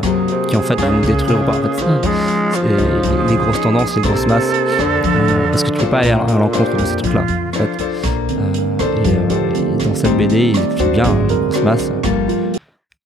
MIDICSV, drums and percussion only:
0, 0, Header, 1, 2, 480
1, 0, Start_track
1, 0, Key_signature, -2, "major"
1, 0, Tempo, 500417
1, 31, Time_signature, 4, 2, 24, 8
1, 12065, End_track
2, 0, Start_track
2, 0, Title_t, "Drums"
2, 28, Note_on_c, 9, 37, 56
2, 28, Note_on_c, 9, 42, 51
2, 31, Note_on_c, 9, 36, 55
2, 124, Note_off_c, 9, 37, 0
2, 124, Note_off_c, 9, 42, 0
2, 127, Note_off_c, 9, 36, 0
2, 270, Note_on_c, 9, 42, 40
2, 366, Note_off_c, 9, 42, 0
2, 510, Note_on_c, 9, 42, 39
2, 606, Note_off_c, 9, 42, 0
2, 749, Note_on_c, 9, 36, 19
2, 749, Note_on_c, 9, 37, 54
2, 749, Note_on_c, 9, 42, 37
2, 845, Note_off_c, 9, 36, 0
2, 845, Note_off_c, 9, 37, 0
2, 845, Note_off_c, 9, 42, 0
2, 988, Note_on_c, 9, 42, 49
2, 989, Note_on_c, 9, 36, 48
2, 1084, Note_off_c, 9, 42, 0
2, 1085, Note_off_c, 9, 36, 0
2, 1227, Note_on_c, 9, 42, 40
2, 1323, Note_off_c, 9, 42, 0
2, 1467, Note_on_c, 9, 42, 41
2, 1563, Note_off_c, 9, 42, 0
2, 1705, Note_on_c, 9, 37, 50
2, 1705, Note_on_c, 9, 42, 41
2, 1708, Note_on_c, 9, 36, 22
2, 1801, Note_off_c, 9, 37, 0
2, 1801, Note_off_c, 9, 42, 0
2, 1803, Note_off_c, 9, 36, 0
2, 1946, Note_on_c, 9, 42, 54
2, 1948, Note_on_c, 9, 36, 58
2, 2042, Note_off_c, 9, 42, 0
2, 2044, Note_off_c, 9, 36, 0
2, 2186, Note_on_c, 9, 42, 40
2, 2282, Note_off_c, 9, 42, 0
2, 2429, Note_on_c, 9, 37, 56
2, 2429, Note_on_c, 9, 42, 42
2, 2525, Note_off_c, 9, 37, 0
2, 2525, Note_off_c, 9, 42, 0
2, 2669, Note_on_c, 9, 36, 22
2, 2671, Note_on_c, 9, 42, 35
2, 2765, Note_off_c, 9, 36, 0
2, 2766, Note_off_c, 9, 42, 0
2, 2910, Note_on_c, 9, 36, 52
2, 2910, Note_on_c, 9, 42, 50
2, 3006, Note_off_c, 9, 36, 0
2, 3006, Note_off_c, 9, 42, 0
2, 3145, Note_on_c, 9, 42, 37
2, 3241, Note_off_c, 9, 42, 0
2, 3388, Note_on_c, 9, 37, 53
2, 3388, Note_on_c, 9, 42, 37
2, 3483, Note_off_c, 9, 37, 0
2, 3483, Note_off_c, 9, 42, 0
2, 3632, Note_on_c, 9, 36, 22
2, 3634, Note_on_c, 9, 42, 38
2, 3728, Note_off_c, 9, 36, 0
2, 3730, Note_off_c, 9, 42, 0
2, 3867, Note_on_c, 9, 37, 54
2, 3867, Note_on_c, 9, 42, 55
2, 3870, Note_on_c, 9, 36, 53
2, 3963, Note_off_c, 9, 37, 0
2, 3963, Note_off_c, 9, 42, 0
2, 3966, Note_off_c, 9, 36, 0
2, 4113, Note_on_c, 9, 42, 37
2, 4209, Note_off_c, 9, 42, 0
2, 4353, Note_on_c, 9, 42, 40
2, 4449, Note_off_c, 9, 42, 0
2, 4592, Note_on_c, 9, 36, 21
2, 4595, Note_on_c, 9, 37, 49
2, 4595, Note_on_c, 9, 42, 35
2, 4688, Note_off_c, 9, 36, 0
2, 4691, Note_off_c, 9, 37, 0
2, 4691, Note_off_c, 9, 42, 0
2, 4831, Note_on_c, 9, 36, 52
2, 4833, Note_on_c, 9, 42, 51
2, 4927, Note_off_c, 9, 36, 0
2, 4929, Note_off_c, 9, 42, 0
2, 5065, Note_on_c, 9, 42, 40
2, 5161, Note_off_c, 9, 42, 0
2, 5306, Note_on_c, 9, 42, 37
2, 5402, Note_off_c, 9, 42, 0
2, 5548, Note_on_c, 9, 36, 20
2, 5550, Note_on_c, 9, 37, 52
2, 5550, Note_on_c, 9, 42, 41
2, 5644, Note_off_c, 9, 36, 0
2, 5646, Note_off_c, 9, 37, 0
2, 5646, Note_off_c, 9, 42, 0
2, 5783, Note_on_c, 9, 42, 56
2, 5787, Note_on_c, 9, 36, 60
2, 5879, Note_off_c, 9, 42, 0
2, 5883, Note_off_c, 9, 36, 0
2, 6026, Note_on_c, 9, 42, 39
2, 6122, Note_off_c, 9, 42, 0
2, 6267, Note_on_c, 9, 37, 56
2, 6267, Note_on_c, 9, 42, 45
2, 6363, Note_off_c, 9, 37, 0
2, 6363, Note_off_c, 9, 42, 0
2, 6508, Note_on_c, 9, 42, 37
2, 6509, Note_on_c, 9, 36, 22
2, 6604, Note_off_c, 9, 42, 0
2, 6605, Note_off_c, 9, 36, 0
2, 6749, Note_on_c, 9, 36, 53
2, 6751, Note_on_c, 9, 42, 52
2, 6845, Note_off_c, 9, 36, 0
2, 6847, Note_off_c, 9, 42, 0
2, 6985, Note_on_c, 9, 42, 40
2, 7081, Note_off_c, 9, 42, 0
2, 7225, Note_on_c, 9, 37, 53
2, 7225, Note_on_c, 9, 42, 36
2, 7321, Note_off_c, 9, 37, 0
2, 7321, Note_off_c, 9, 42, 0
2, 7469, Note_on_c, 9, 36, 22
2, 7469, Note_on_c, 9, 42, 40
2, 7565, Note_off_c, 9, 36, 0
2, 7565, Note_off_c, 9, 42, 0
2, 7708, Note_on_c, 9, 37, 56
2, 7708, Note_on_c, 9, 42, 54
2, 7710, Note_on_c, 9, 36, 59
2, 7803, Note_off_c, 9, 37, 0
2, 7803, Note_off_c, 9, 42, 0
2, 7806, Note_off_c, 9, 36, 0
2, 7949, Note_on_c, 9, 42, 38
2, 8045, Note_off_c, 9, 42, 0
2, 8193, Note_on_c, 9, 42, 41
2, 8289, Note_off_c, 9, 42, 0
2, 8433, Note_on_c, 9, 36, 22
2, 8433, Note_on_c, 9, 37, 49
2, 8433, Note_on_c, 9, 42, 39
2, 8529, Note_off_c, 9, 36, 0
2, 8529, Note_off_c, 9, 37, 0
2, 8529, Note_off_c, 9, 42, 0
2, 8675, Note_on_c, 9, 36, 54
2, 8675, Note_on_c, 9, 42, 54
2, 8771, Note_off_c, 9, 36, 0
2, 8771, Note_off_c, 9, 42, 0
2, 8919, Note_on_c, 9, 42, 43
2, 9014, Note_off_c, 9, 42, 0
2, 9157, Note_on_c, 9, 42, 41
2, 9253, Note_off_c, 9, 42, 0
2, 9395, Note_on_c, 9, 36, 23
2, 9396, Note_on_c, 9, 37, 55
2, 9396, Note_on_c, 9, 42, 44
2, 9491, Note_off_c, 9, 36, 0
2, 9492, Note_off_c, 9, 37, 0
2, 9492, Note_off_c, 9, 42, 0
2, 9635, Note_on_c, 9, 36, 58
2, 9636, Note_on_c, 9, 42, 58
2, 9731, Note_off_c, 9, 36, 0
2, 9732, Note_off_c, 9, 42, 0
2, 9875, Note_on_c, 9, 42, 41
2, 9971, Note_off_c, 9, 42, 0
2, 10111, Note_on_c, 9, 37, 60
2, 10111, Note_on_c, 9, 42, 45
2, 10207, Note_off_c, 9, 37, 0
2, 10207, Note_off_c, 9, 42, 0
2, 10350, Note_on_c, 9, 42, 38
2, 10352, Note_on_c, 9, 36, 21
2, 10446, Note_off_c, 9, 42, 0
2, 10448, Note_off_c, 9, 36, 0
2, 10590, Note_on_c, 9, 42, 51
2, 10592, Note_on_c, 9, 36, 54
2, 10686, Note_off_c, 9, 42, 0
2, 10688, Note_off_c, 9, 36, 0
2, 10830, Note_on_c, 9, 42, 42
2, 10926, Note_off_c, 9, 42, 0
2, 11067, Note_on_c, 9, 37, 51
2, 11067, Note_on_c, 9, 42, 38
2, 11163, Note_off_c, 9, 37, 0
2, 11163, Note_off_c, 9, 42, 0
2, 11309, Note_on_c, 9, 36, 24
2, 11309, Note_on_c, 9, 42, 39
2, 11405, Note_off_c, 9, 36, 0
2, 11405, Note_off_c, 9, 42, 0
2, 11543, Note_on_c, 9, 37, 62
2, 11543, Note_on_c, 9, 42, 55
2, 11547, Note_on_c, 9, 36, 61
2, 11639, Note_off_c, 9, 37, 0
2, 11639, Note_off_c, 9, 42, 0
2, 11643, Note_off_c, 9, 36, 0
2, 11791, Note_on_c, 9, 42, 38
2, 11887, Note_off_c, 9, 42, 0
2, 12026, Note_on_c, 9, 42, 42
2, 12065, Note_off_c, 9, 42, 0
2, 12065, End_track
0, 0, End_of_file